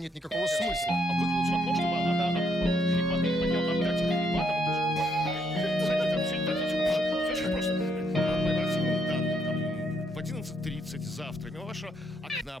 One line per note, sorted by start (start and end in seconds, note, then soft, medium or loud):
0.32 0.61 D#5 medium
0.62 0.89 F5 soft
0.89 2.35 F2 soft
0.89 1.79 G#5 medium
1.18 2.64 C3 soft
1.48 2.34 G#3 soft
1.77 3.22 F4 soft
1.77 2.32 F5 medium
2.06 3.51 F3 soft
2.35 3.21 G#3 soft
2.35 2.63 D#5 soft
2.64 4.09 F2 soft
2.64 3.19 C#5 soft
2.93 4.38 C3 soft
3.22 4.07 G#3 soft
3.22 3.77 B4 soft
3.51 4.38 F4 soft
3.79 4.38 F3 soft
3.79 4.11 D#5 medium
4.08 4.37 G#3 soft
4.08 4.37 F5 soft
4.37 6.16 D#2 soft
4.37 4.67 D#5 soft
4.37 5.27 G#5 medium
4.67 6.47 D#3 soft
4.67 4.96 A#4 soft
4.96 5.84 A#3 soft
4.96 5.23 C#5 soft
5.25 6.79 D#4 soft
5.25 5.85 C#5 soft
5.25 5.54 F#5 medium
5.55 7.12 F#3 soft
5.55 6.13 D#5 medium
5.85 6.78 A#3 soft
5.85 6.16 D#5 soft
6.16 7.80 D#2 soft
6.16 6.79 C#5 medium
6.16 6.48 C#5 medium
6.48 8.15 D#3 soft
6.48 7.36 D#5 soft
6.79 7.79 A#3 soft
6.79 7.12 D#5 soft
7.12 8.15 D#4 soft
7.12 7.80 C#5 soft
7.36 7.76 C#5 soft
7.45 8.15 F#3 soft
7.80 8.15 A#3 soft
7.80 8.15 A#4 soft
8.14 12.41 D#2 medium
8.14 12.41 A#2 soft
8.14 12.41 D#3 medium
8.14 12.41 F#3 medium
8.14 12.41 A#3 medium
8.14 12.41 D#4 medium
8.14 8.51 D#5 soft
8.14 12.41 D#5 soft